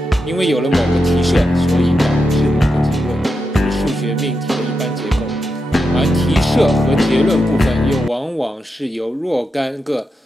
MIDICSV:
0, 0, Header, 1, 5, 480
1, 0, Start_track
1, 0, Tempo, 625000
1, 86, Time_signature, 4, 2, 24, 8
1, 6204, End_track
2, 0, Start_track
2, 0, Title_t, "String machine"
2, 0, Program_c, 0, 50
2, 0, Note_on_c, 0, 50, 83
2, 0, Note_on_c, 0, 57, 75
2, 0, Note_on_c, 0, 66, 70
2, 0, Note_on_c, 0, 69, 93
2, 1980, Note_off_c, 0, 69, 0
2, 1995, Note_on_c, 0, 71, 86
2, 6204, Note_off_c, 0, 50, 0
2, 6204, Note_off_c, 0, 57, 0
2, 6204, Note_off_c, 0, 66, 0
2, 6204, Note_off_c, 0, 71, 0
2, 6204, End_track
3, 0, Start_track
3, 0, Title_t, "Clean electric guitar"
3, 0, Program_c, 1, 27
3, 559, Note_on_c, 1, 41, 82
3, 1028, Note_off_c, 1, 41, 0
3, 1038, Note_on_c, 1, 41, 110
3, 1514, Note_off_c, 1, 41, 0
3, 1526, Note_on_c, 1, 38, 96
3, 1994, Note_off_c, 1, 38, 0
3, 2003, Note_on_c, 1, 38, 98
3, 2237, Note_off_c, 1, 38, 0
3, 2247, Note_on_c, 1, 38, 66
3, 2438, Note_off_c, 1, 38, 0
3, 2733, Note_on_c, 1, 43, 113
3, 2962, Note_off_c, 1, 43, 0
3, 4410, Note_on_c, 1, 41, 86
3, 4880, Note_off_c, 1, 41, 0
3, 4885, Note_on_c, 1, 38, 116
3, 5356, Note_off_c, 1, 38, 0
3, 5359, Note_on_c, 1, 45, 96
3, 5831, Note_off_c, 1, 45, 0
3, 5834, Note_on_c, 1, 38, 104
3, 6072, Note_off_c, 1, 38, 0
3, 6086, Note_on_c, 1, 38, 64
3, 6204, Note_off_c, 1, 38, 0
3, 6204, End_track
4, 0, Start_track
4, 0, Title_t, "Picked electric bass"
4, 0, Program_c, 2, 34
4, 568, Note_on_c, 2, 29, 92
4, 1016, Note_off_c, 2, 29, 0
4, 1052, Note_on_c, 2, 29, 88
4, 1498, Note_off_c, 2, 29, 0
4, 1526, Note_on_c, 2, 26, 99
4, 1975, Note_off_c, 2, 26, 0
4, 2009, Note_on_c, 2, 26, 95
4, 2230, Note_off_c, 2, 26, 0
4, 2247, Note_on_c, 2, 26, 81
4, 2469, Note_off_c, 2, 26, 0
4, 2729, Note_on_c, 2, 31, 97
4, 2950, Note_off_c, 2, 31, 0
4, 4395, Note_on_c, 2, 29, 89
4, 4850, Note_off_c, 2, 29, 0
4, 4887, Note_on_c, 2, 26, 93
4, 5336, Note_off_c, 2, 26, 0
4, 5356, Note_on_c, 2, 33, 95
4, 5810, Note_off_c, 2, 33, 0
4, 5843, Note_on_c, 2, 26, 97
4, 6067, Note_off_c, 2, 26, 0
4, 6077, Note_on_c, 2, 26, 77
4, 6204, Note_off_c, 2, 26, 0
4, 6204, End_track
5, 0, Start_track
5, 0, Title_t, "Drums"
5, 91, Note_on_c, 9, 36, 102
5, 95, Note_on_c, 9, 42, 92
5, 96, Note_on_c, 9, 82, 71
5, 168, Note_off_c, 9, 36, 0
5, 172, Note_off_c, 9, 42, 0
5, 173, Note_off_c, 9, 82, 0
5, 328, Note_on_c, 9, 42, 59
5, 405, Note_off_c, 9, 42, 0
5, 569, Note_on_c, 9, 42, 92
5, 573, Note_on_c, 9, 38, 109
5, 573, Note_on_c, 9, 82, 69
5, 646, Note_off_c, 9, 42, 0
5, 650, Note_off_c, 9, 38, 0
5, 650, Note_off_c, 9, 82, 0
5, 697, Note_on_c, 9, 38, 34
5, 774, Note_off_c, 9, 38, 0
5, 811, Note_on_c, 9, 82, 78
5, 813, Note_on_c, 9, 42, 70
5, 888, Note_off_c, 9, 82, 0
5, 890, Note_off_c, 9, 42, 0
5, 936, Note_on_c, 9, 82, 27
5, 938, Note_on_c, 9, 38, 33
5, 1013, Note_off_c, 9, 82, 0
5, 1014, Note_off_c, 9, 38, 0
5, 1051, Note_on_c, 9, 36, 100
5, 1053, Note_on_c, 9, 42, 87
5, 1053, Note_on_c, 9, 82, 68
5, 1128, Note_off_c, 9, 36, 0
5, 1129, Note_off_c, 9, 42, 0
5, 1130, Note_off_c, 9, 82, 0
5, 1291, Note_on_c, 9, 82, 92
5, 1294, Note_on_c, 9, 42, 66
5, 1368, Note_off_c, 9, 82, 0
5, 1371, Note_off_c, 9, 42, 0
5, 1411, Note_on_c, 9, 82, 26
5, 1487, Note_off_c, 9, 82, 0
5, 1530, Note_on_c, 9, 82, 75
5, 1531, Note_on_c, 9, 42, 88
5, 1535, Note_on_c, 9, 38, 110
5, 1607, Note_off_c, 9, 82, 0
5, 1608, Note_off_c, 9, 42, 0
5, 1612, Note_off_c, 9, 38, 0
5, 1765, Note_on_c, 9, 82, 99
5, 1774, Note_on_c, 9, 42, 65
5, 1842, Note_off_c, 9, 82, 0
5, 1851, Note_off_c, 9, 42, 0
5, 1885, Note_on_c, 9, 82, 24
5, 1962, Note_off_c, 9, 82, 0
5, 2006, Note_on_c, 9, 82, 63
5, 2011, Note_on_c, 9, 36, 98
5, 2014, Note_on_c, 9, 42, 83
5, 2082, Note_off_c, 9, 82, 0
5, 2088, Note_off_c, 9, 36, 0
5, 2090, Note_off_c, 9, 42, 0
5, 2241, Note_on_c, 9, 82, 82
5, 2256, Note_on_c, 9, 42, 63
5, 2318, Note_off_c, 9, 82, 0
5, 2333, Note_off_c, 9, 42, 0
5, 2371, Note_on_c, 9, 82, 29
5, 2448, Note_off_c, 9, 82, 0
5, 2487, Note_on_c, 9, 82, 70
5, 2490, Note_on_c, 9, 42, 86
5, 2494, Note_on_c, 9, 38, 97
5, 2564, Note_off_c, 9, 82, 0
5, 2567, Note_off_c, 9, 42, 0
5, 2571, Note_off_c, 9, 38, 0
5, 2731, Note_on_c, 9, 36, 103
5, 2731, Note_on_c, 9, 82, 93
5, 2735, Note_on_c, 9, 42, 74
5, 2808, Note_off_c, 9, 36, 0
5, 2808, Note_off_c, 9, 82, 0
5, 2812, Note_off_c, 9, 42, 0
5, 2972, Note_on_c, 9, 42, 89
5, 2973, Note_on_c, 9, 82, 75
5, 3049, Note_off_c, 9, 42, 0
5, 3050, Note_off_c, 9, 82, 0
5, 3210, Note_on_c, 9, 82, 106
5, 3213, Note_on_c, 9, 42, 68
5, 3287, Note_off_c, 9, 82, 0
5, 3289, Note_off_c, 9, 42, 0
5, 3337, Note_on_c, 9, 82, 28
5, 3414, Note_off_c, 9, 82, 0
5, 3442, Note_on_c, 9, 82, 82
5, 3448, Note_on_c, 9, 42, 100
5, 3452, Note_on_c, 9, 38, 101
5, 3519, Note_off_c, 9, 82, 0
5, 3525, Note_off_c, 9, 42, 0
5, 3528, Note_off_c, 9, 38, 0
5, 3679, Note_on_c, 9, 82, 102
5, 3689, Note_on_c, 9, 42, 69
5, 3756, Note_off_c, 9, 82, 0
5, 3765, Note_off_c, 9, 42, 0
5, 3805, Note_on_c, 9, 82, 28
5, 3816, Note_on_c, 9, 38, 37
5, 3882, Note_off_c, 9, 82, 0
5, 3893, Note_off_c, 9, 38, 0
5, 3927, Note_on_c, 9, 36, 95
5, 3928, Note_on_c, 9, 42, 94
5, 3928, Note_on_c, 9, 82, 84
5, 4004, Note_off_c, 9, 36, 0
5, 4005, Note_off_c, 9, 42, 0
5, 4005, Note_off_c, 9, 82, 0
5, 4050, Note_on_c, 9, 38, 29
5, 4127, Note_off_c, 9, 38, 0
5, 4164, Note_on_c, 9, 82, 98
5, 4166, Note_on_c, 9, 42, 61
5, 4241, Note_off_c, 9, 82, 0
5, 4243, Note_off_c, 9, 42, 0
5, 4282, Note_on_c, 9, 82, 26
5, 4359, Note_off_c, 9, 82, 0
5, 4400, Note_on_c, 9, 82, 71
5, 4406, Note_on_c, 9, 42, 99
5, 4410, Note_on_c, 9, 38, 95
5, 4477, Note_off_c, 9, 82, 0
5, 4483, Note_off_c, 9, 42, 0
5, 4487, Note_off_c, 9, 38, 0
5, 4642, Note_on_c, 9, 82, 94
5, 4650, Note_on_c, 9, 42, 77
5, 4719, Note_off_c, 9, 82, 0
5, 4727, Note_off_c, 9, 42, 0
5, 4881, Note_on_c, 9, 42, 97
5, 4885, Note_on_c, 9, 36, 97
5, 4886, Note_on_c, 9, 82, 81
5, 4958, Note_off_c, 9, 42, 0
5, 4961, Note_off_c, 9, 36, 0
5, 4963, Note_off_c, 9, 82, 0
5, 5130, Note_on_c, 9, 42, 68
5, 5207, Note_off_c, 9, 42, 0
5, 5245, Note_on_c, 9, 82, 28
5, 5322, Note_off_c, 9, 82, 0
5, 5360, Note_on_c, 9, 82, 80
5, 5371, Note_on_c, 9, 42, 97
5, 5374, Note_on_c, 9, 38, 113
5, 5437, Note_off_c, 9, 82, 0
5, 5447, Note_off_c, 9, 42, 0
5, 5451, Note_off_c, 9, 38, 0
5, 5604, Note_on_c, 9, 82, 93
5, 5609, Note_on_c, 9, 42, 68
5, 5681, Note_off_c, 9, 82, 0
5, 5686, Note_off_c, 9, 42, 0
5, 5844, Note_on_c, 9, 36, 95
5, 5844, Note_on_c, 9, 82, 80
5, 5845, Note_on_c, 9, 42, 89
5, 5920, Note_off_c, 9, 36, 0
5, 5921, Note_off_c, 9, 42, 0
5, 5921, Note_off_c, 9, 82, 0
5, 6078, Note_on_c, 9, 82, 91
5, 6084, Note_on_c, 9, 42, 63
5, 6155, Note_off_c, 9, 82, 0
5, 6161, Note_off_c, 9, 42, 0
5, 6204, End_track
0, 0, End_of_file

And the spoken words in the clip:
因为有了某个题设，所以导致某个结论，这是数学命题的一般结构。而题设和结论部分又往往是由若干个